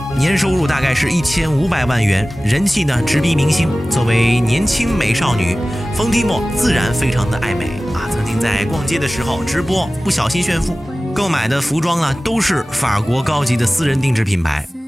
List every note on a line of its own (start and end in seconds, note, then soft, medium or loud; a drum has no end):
0.00 0.66 C#3 medium
0.00 0.66 G#3 soft
0.00 0.53 C#4 medium
0.00 0.44 F4 medium
0.00 0.27 G#4 medium
0.00 0.36 C#5 medium
0.00 0.61 G#5 medium
0.00 0.12 C#6 medium
0.10 0.18 C#2 medium
0.10 0.17 C#3 medium
0.10 0.17 C#4 medium
0.10 0.17 G#4 medium
0.10 0.66 F5 medium
0.10 0.18 F5 medium
0.10 0.37 F6 medium
0.19 1.22 C#6 medium
0.27 0.36 C#2 medium
0.27 0.35 C#3 medium
0.27 0.35 C#4 medium
0.27 0.35 G#4 medium
0.27 0.66 G#4 medium
0.27 0.35 F5 medium
0.37 0.90 C#5 soft
0.37 0.45 F#6 medium
0.45 0.54 C#2 medium
0.45 0.53 C#3 medium
0.45 0.53 C#4 medium
0.45 0.66 F4 medium
0.45 0.53 G#4 soft
0.45 0.53 F5 medium
0.45 0.51 F6 medium
0.55 1.22 C#4 soft
0.63 0.72 D#2 medium
0.63 0.72 D#3 medium
0.63 1.22 D#3 medium
0.63 0.71 C#4 medium
0.63 0.71 F#4 medium
0.63 0.71 D#5 medium
0.63 1.19 F#5 medium
0.63 1.00 D#6 loud
0.73 1.22 F#3 soft
0.82 0.90 D#2 medium
0.82 0.90 D#3 medium
0.82 0.90 C#4 soft
0.82 1.47 D#4 soft
0.82 0.90 F#4 medium
0.82 0.90 D#5 medium
0.91 1.22 C#5 medium
1.01 1.09 D#2 medium
1.01 1.09 D#3 medium
1.01 1.09 C#4 medium
1.01 1.22 F#4 soft
1.01 1.09 F#4 medium
1.01 1.09 D#5 medium
1.01 1.21 B5 medium
1.10 1.79 D#5 medium
1.19 1.28 B1 medium
1.19 1.79 B2 medium
1.19 1.28 B2 medium
1.19 1.28 B3 medium
1.19 1.28 G#4 soft
1.19 1.77 D#5 medium
1.19 1.28 D#5 soft
1.19 1.59 A#5 medium
1.29 1.79 B3 soft
1.38 1.47 B1 medium
1.38 1.47 B2 medium
1.38 1.86 G#3 soft
1.38 1.47 B3 soft
1.38 1.47 G#4 soft
1.38 1.47 D#5 soft
1.49 1.66 D#4 soft
1.58 1.66 B1 medium
1.58 1.66 B2 medium
1.58 1.66 B3 soft
1.58 2.06 G#4 soft
1.58 1.66 G#4 soft
1.58 1.66 D#5 soft
1.58 1.79 G#5 medium
1.68 1.79 D#4 soft
1.77 1.85 C#2 medium
1.77 1.85 C#3 medium
1.77 2.95 C#3 soft
1.77 1.86 G#3 medium
1.77 1.86 G#4 soft
1.77 1.85 C#5 soft
1.77 2.66 F5 medium
1.77 2.32 F5 medium
1.87 2.83 G#3 soft
1.97 2.05 C#2 medium
1.97 2.05 C#3 medium
1.97 2.05 G#3 soft
1.97 2.15 C#4 soft
1.97 2.05 G#4 soft
1.97 2.05 C#5 soft
2.07 2.54 G#4 soft
2.17 2.24 C#2 soft
2.17 2.24 C#3 soft
2.17 2.25 G#3 soft
2.17 2.63 C#4 soft
2.17 2.25 G#4 soft
2.17 2.24 C#5 soft
2.27 2.44 C#5 soft
2.36 2.43 C#2 soft
2.36 2.43 C#3 medium
2.36 2.44 G#3 soft
2.36 2.44 G#4 soft
2.36 2.44 C#5 soft
2.36 2.95 G#5 soft
2.36 2.54 G#5 medium
2.46 3.50 C#5 soft
2.55 2.63 C#2 soft
2.55 2.63 C#3 soft
2.55 2.64 G#3 soft
2.55 2.73 G#4 soft
2.55 2.63 G#4 soft
2.55 2.63 C#5 soft
2.55 2.63 A#5 medium
2.64 3.21 C#4 soft
2.74 2.82 C#2 medium
2.74 2.82 C#3 soft
2.74 2.83 G#3 soft
2.74 2.95 G#4 soft
2.74 2.83 G#4 soft
2.74 2.82 C#5 soft
2.74 2.93 G#5 soft
2.84 2.95 G#3 soft
2.93 4.09 F#2 medium
2.93 4.03 F#2 medium
2.93 3.12 D#3 medium
2.93 5.16 A#3 medium
2.93 3.12 C#4 medium
2.93 3.15 D#4 medium
2.93 3.12 D#4 medium
2.93 5.16 F#4 medium
2.93 3.12 F#4 medium
2.93 3.12 A#4 medium
2.93 2.99 D#5 loud
2.93 tam-tam medium
3.03 4.09 C#3 medium
3.13 3.32 C#3 medium
3.13 4.25 A#3 medium
3.13 3.32 A#3 medium
3.13 3.32 C#4 medium
3.13 3.32 A#4 medium
3.13 3.32 C#5 medium
3.22 3.97 C#4 medium
3.32 3.50 A#3 medium
3.32 3.51 C#4 medium
3.32 3.88 F#4 medium
3.32 3.51 F#4 medium
3.32 3.51 A#4 medium
3.32 3.52 A#4 medium
3.32 3.51 A#4 medium
3.32 3.50 A#5 medium
3.42 3.78 A#4 medium
3.50 3.69 F#3 medium
3.50 3.70 A#3 medium
3.50 3.71 F#4 medium
3.50 3.59 F#4 medium
3.50 3.70 A#4 medium
3.50 3.69 C#5 medium
3.50 3.70 C#5 medium
3.50 3.57 F#5 medium
3.61 4.72 F#5 medium
3.70 3.88 A#3 medium
3.70 3.87 C#4 medium
3.70 3.88 F#4 medium
3.70 3.87 A#4 medium
3.70 3.77 A#4 medium
3.70 3.87 A#4 medium
3.70 4.62 C#5 medium
3.70 3.76 A#5 medium
3.80 4.53 A#4 medium
3.88 4.07 G#3 medium
3.88 4.08 A#3 medium
3.88 4.44 F#4 medium
3.88 4.07 G#4 medium
3.88 4.07 G#4 loud
3.88 4.08 A#4 medium
3.88 4.08 C#5 medium
3.88 4.08 G#5 medium
3.98 4.34 C#4 medium
4.06 5.20 A#1 medium
4.06 5.22 A#2 medium
4.06 4.44 F#3 medium
4.06 4.25 C#4 medium
4.06 4.44 F#4 medium
4.06 4.25 F#4 medium
4.06 4.25 A#4 medium
4.06 4.44 F#5 medium
4.17 6.33 F#3 medium
4.26 5.22 A#3 soft
4.26 4.45 A#3 medium
4.26 4.45 A#4 medium
4.26 4.45 C#5 medium
4.36 5.10 C#4 medium
4.44 4.64 D#3 medium
4.44 4.64 C#4 medium
4.44 4.62 D#4 medium
4.44 4.63 D#4 medium
4.44 5.00 F#4 soft
4.44 4.64 F#4 medium
4.44 4.64 A#4 medium
4.44 4.65 D#5 medium
4.54 4.91 A#4 medium
4.63 5.19 C#3 medium
4.63 4.83 A#3 medium
4.63 5.18 C#4 medium
4.63 5.20 C#4 medium
4.63 4.83 A#4 medium
4.63 4.82 C#5 medium
4.63 5.20 C#5 medium
4.73 5.84 F#5 medium
4.83 5.00 C#4 medium
4.83 5.00 F#4 soft
4.83 5.00 A#4 medium
4.83 5.22 C#5 medium
4.92 5.22 A#4 medium
5.01 5.20 A#3 medium
5.01 5.56 F#4 medium
5.01 5.20 A#4 soft
5.01 5.20 C#5 medium
5.11 5.22 C#4 medium
5.19 6.32 G#1 medium
5.19 6.33 G#2 medium
5.19 5.39 F3 medium
5.19 5.37 G#3 medium
5.19 7.38 B3 medium
5.19 5.38 F4 medium
5.19 5.37 F#4 medium
5.19 6.29 F#4 medium
5.19 5.41 F5 medium
5.19 5.37 F#5 medium
5.30 6.33 D#3 medium
5.38 5.57 D#3 medium
5.38 5.57 B3 medium
5.38 6.49 B3 soft
5.38 5.55 D#4 medium
5.38 5.57 D#4 medium
5.38 5.57 G#4 medium
5.38 5.57 D#5 medium
5.38 5.59 D#5 medium
5.48 6.21 D#4 medium
5.56 5.76 G#3 medium
5.56 5.75 B3 medium
5.56 5.76 F#4 medium
5.56 6.12 F#4 medium
5.56 5.75 B4 medium
5.56 5.76 F#5 medium
5.56 5.76 B5 medium
5.74 6.12 G#3 medium
5.74 5.94 B3 medium
5.74 6.12 G#4 medium
5.74 5.94 G#4 medium
5.74 6.12 G#4 medium
5.74 5.94 D#5 medium
5.74 6.13 G#5 medium
5.85 6.33 F#5 medium
5.94 6.11 G#3 medium
5.94 6.11 F#4 medium
5.94 6.86 D#5 medium
5.94 6.12 F#5 medium
6.04 6.76 B4 medium
6.12 6.32 A#3 medium
6.12 6.31 B3 medium
6.12 6.33 F#4 medium
6.12 6.30 G#4 medium
6.12 6.33 A#4 medium
6.12 6.31 A#4 loud
6.12 6.32 D#5 medium
6.12 6.34 A#5 medium
6.22 6.58 D#4 medium
6.31 7.40 B1 medium
6.31 7.44 B2 medium
6.31 6.48 G#3 medium
6.31 6.68 G#3 medium
6.31 6.67 G#4 medium
6.31 6.49 G#4 medium
6.31 6.68 G#4 medium
6.31 7.43 G#4 medium
6.31 6.49 B4 medium
6.31 6.71 G#5 medium
6.49 6.68 B3 medium
6.49 7.59 B3 soft
6.49 6.68 B4 medium
6.49 6.68 D#5 medium
6.59 7.32 D#4 medium
6.68 6.86 F3 medium
6.68 6.86 G#3 medium
6.68 6.76 F4 medium
6.68 6.87 F4 medium
6.68 6.86 G#4 medium
6.68 7.23 G#4 medium
6.68 6.87 B4 medium
6.68 6.89 F5 medium
6.77 7.14 B4 medium
6.86 7.42 D#3 medium
6.86 7.05 B3 medium
6.86 7.42 D#4 medium
6.86 7.43 D#4 medium
6.86 7.05 B4 medium
6.86 7.04 D#5 medium
6.86 7.05 D#5 medium
6.86 7.20 D#5 medium
6.96 8.56 G#5 medium
7.05 7.23 G#3 medium
7.05 7.23 G#4 medium
7.05 7.23 B4 medium
7.05 7.44 D#5 medium
7.15 7.88 B4 medium
7.23 7.42 B3 medium
7.23 8.56 G#4 soft
7.23 7.42 B4 soft
7.23 7.43 D#5 medium
7.33 7.44 D#4 soft
7.42 8.55 G#1 medium
7.42 8.56 G#2 medium
7.42 7.61 F3 medium
7.42 7.95 B3 medium
7.42 7.60 C#4 medium
7.42 7.59 F4 medium
7.42 7.60 F4 medium
7.42 7.51 F4 medium
7.42 7.95 F4 medium
7.42 7.60 B4 medium
7.42 7.62 F5 medium
7.51 8.56 G#3 medium
7.60 7.80 D#3 medium
7.60 7.79 B3 medium
7.60 8.56 B3 soft
7.60 7.79 D#4 medium
7.60 7.69 D#4 medium
7.60 7.79 G#4 medium
7.60 7.79 C#5 medium
7.60 7.79 D#5 medium
7.70 8.44 C#4 soft
7.79 7.87 B3 medium
7.79 7.98 C#4 medium
7.79 8.34 F4 soft
7.79 7.98 F4 medium
7.79 7.98 B4 medium
7.79 7.88 B4 medium
7.79 7.98 B4 medium
7.79 8.00 B5 medium
7.89 8.25 B4 medium
7.98 8.35 G#3 medium
7.98 8.53 B3 medium
7.98 8.17 B3 medium
7.98 8.53 F4 medium
7.98 8.17 G#4 medium
7.98 8.35 G#4 medium
7.98 8.36 G#4 medium
7.98 8.17 C#5 medium
7.98 8.16 C#5 medium
7.98 8.36 G#5 medium
8.08 8.56 F5 soft
8.17 8.34 C#4 soft
8.17 8.35 F4 soft
8.17 8.34 B4 soft
8.17 9.09 C#5 soft
8.27 8.56 B4 soft
8.36 8.55 A#3 medium
8.36 8.55 B3 soft
8.36 8.56 F4 soft
8.36 8.55 G#4 soft
8.36 8.55 A#4 medium
8.36 8.45 A#4 medium
8.36 8.54 C#5 soft
8.36 8.56 A#5 medium
8.54 9.68 F#1 medium
8.54 9.70 F#2 medium
8.54 8.73 G#3 medium
8.54 9.10 A#3 soft
8.54 8.72 C#4 medium
8.54 9.10 F#4 soft
8.54 8.72 F#4 soft
8.54 8.74 G#4 medium
8.54 8.73 G#4 medium
8.54 8.72 A#4 soft
8.54 8.74 G#5 medium
8.64 9.70 C#3 soft
8.73 8.92 F#3 medium
8.73 9.70 A#3 soft
8.73 8.92 A#3 soft
8.73 8.81 F#4 medium
8.73 8.82 F#4 medium
8.73 8.92 A#4 soft
8.73 8.92 C#5 soft
8.73 8.91 F#5 medium
8.83 9.57 C#4 soft
8.92 9.11 C#4 soft
8.92 9.00 C#4 medium
8.92 9.47 F#4 soft
8.92 9.11 F#4 soft
8.92 9.11 A#4 soft
8.92 8.99 C#5 medium
8.92 9.01 C#5 medium
8.92 9.12 C#6 medium
9.01 9.38 A#4 soft
9.10 9.30 A#3 soft
9.10 9.67 A#3 soft
9.10 9.48 A#3 medium
9.10 9.67 F#4 medium
9.10 9.30 A#4 soft
9.10 9.48 A#4 medium
9.10 9.50 A#4 medium
9.10 9.28 C#5 soft
9.10 9.30 C#5 soft
9.10 9.50 A#5 medium
9.20 9.69 F#5 soft
9.29 9.47 C#4 soft
9.29 9.47 F#4 soft
9.29 9.47 A#4 soft
9.29 9.69 C#5 soft
9.39 9.70 A#4 soft
9.48 9.68 A#3 soft
9.48 9.68 C#4 medium
9.48 9.70 F#4 soft
9.48 9.68 A#4 soft
9.48 9.67 C#5 medium
9.48 9.68 C#5 soft
9.48 9.68 C#5 medium
9.48 9.67 C#6 medium
9.58 9.70 C#4 soft
9.67 10.23 B1 medium
9.67 10.28 B2 medium
9.67 9.76 F3 medium
9.67 10.22 G#3 soft
9.67 10.10 G#3 soft
9.67 10.22 D#4 soft
9.67 10.10 D#4 soft
9.67 9.89 F4 medium
9.67 9.87 F4 medium
9.67 10.22 D#5 soft
9.67 9.74 F5 medium
9.78 10.28 B3 soft
9.87 10.06 D#3 soft
9.87 10.35 G#3 soft
9.87 10.07 D#4 medium
9.87 10.09 D#4 medium
9.87 9.93 D#5 soft
9.97 10.15 D#4 soft
10.06 10.26 B3 medium
10.06 10.66 G#4 soft
10.06 10.26 B4 medium
10.06 10.29 B4 soft
10.06 10.13 B5 soft
10.16 10.28 D#4 soft
10.25 10.85 C#2 soft
10.25 10.88 C#3 soft
10.25 10.85 G#3 soft
10.25 10.65 G#3 soft
10.25 10.85 G#3 soft
10.25 10.86 F4 soft
10.25 10.65 G#4 medium
10.25 10.67 G#4 medium
10.25 10.85 C#5 soft
10.25 10.66 G#5 soft
10.36 10.88 G#3 soft
10.56 10.88 F4 soft
10.66 10.74 F3 soft
10.66 10.88 F4 soft
10.66 10.86 F4 medium
10.66 10.89 G#4 soft
10.66 10.73 F5 soft
10.77 11.46 C#5 soft
10.86 11.87 F#2 soft
10.86 12.09 F#2 soft
10.86 11.46 F#3 soft
10.86 11.87 A#3 soft
10.86 11.86 A#3 soft
10.86 11.47 F#4 medium
10.86 11.47 F#4 soft
10.86 11.88 F#4 soft
10.86 11.86 F#4 soft
10.86 11.85 C#5 soft
10.86 11.46 F#5 soft
10.97 12.09 C#3 soft
11.07 12.09 A#3 soft
11.17 11.96 C#4 soft
11.27 11.86 F#4 soft
11.37 11.76 A#4 soft
11.48 11.67 C#5 soft
11.58 12.53 F#5 soft
11.68 12.09 C#5 soft
11.78 12.09 A#4 soft
11.87 12.25 F#4 soft
11.97 12.09 C#4 soft
12.06 12.15 D2 soft
12.06 13.25 D3 soft
12.06 12.15 D3 medium
12.06 12.25 D4 medium
12.06 12.15 B4 medium
12.06 12.29 B5 medium
12.16 13.12 D4 soft
12.26 12.35 D2 soft
12.26 12.35 D3 soft
12.26 12.46 C#4 soft
12.26 13.03 F#4 soft
12.26 12.46 A4 soft
12.26 12.48 A5 soft
12.36 12.93 A4 soft
12.46 12.54 D2 soft
12.46 12.54 D3 soft
12.46 12.53 A3 soft
12.46 12.53 F#4 soft
12.46 12.65 A4 medium
12.46 12.83 D5 soft
12.46 12.65 F#5 medium
12.46 12.67 F#6 medium
12.65 12.74 D2 soft
12.65 12.73 D3 soft
12.65 13.19 B3 medium
12.65 13.04 F#4 medium
12.65 13.03 D5 medium
12.65 14.22 A5 soft
12.65 13.06 D6 medium
12.74 13.79 F#5 soft
12.85 12.93 D2 soft
12.85 12.93 D3 soft
12.94 13.60 A4 soft
13.04 13.12 D2 medium
13.04 13.12 D3 soft
13.04 13.12 A3 soft
13.04 13.51 F#4 soft
13.04 13.11 F#4 soft
13.04 13.24 G4 medium
13.04 13.24 E5 medium
13.04 13.24 E6 medium
13.13 13.42 D4 soft
13.22 13.31 F#1 soft
13.22 14.22 F#2 soft
13.22 13.31 F#2 medium
13.22 13.81 A3 soft
13.22 13.62 F#4 medium
13.22 13.62 D5 medium
13.22 13.61 D6 medium
13.33 14.22 A3 soft
13.43 13.51 F#1 soft
13.43 13.51 F#2 medium
13.43 14.17 D4 soft
13.52 14.08 F#4 soft
13.62 13.69 F#1 soft
13.62 13.70 F#2 soft
13.62 13.69 A3 medium
13.62 13.69 D4 medium
13.62 13.80 D4 medium
13.62 13.99 A4 soft
13.62 13.81 B4 medium
13.62 13.68 B5 medium
13.72 13.89 D5 soft
13.80 13.89 F#1 soft
13.80 13.89 F#2 medium
13.80 13.99 D4 medium
13.80 14.22 D4 medium
13.80 14.22 A4 medium
13.80 14.22 F#5 soft
13.80 14.22 A5 medium
14.00 14.08 F#1 medium
14.00 14.08 F#2 medium
14.00 14.19 C#4 soft
14.00 14.22 A4 soft
14.09 14.22 F#4 soft
14.19 14.22 F#1 medium
14.19 14.22 F#2 medium
14.19 14.22 A3 medium
14.19 14.22 D4 soft
14.19 14.22 D4 medium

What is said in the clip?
年收入大概是一千五百万元，人气呢直逼明星。作为年轻美少女，冯提莫自然非常的爱美啊。曾经在逛街的时候直播，不小心炫富，购买的服装呢都是法国高级的私人定制品牌，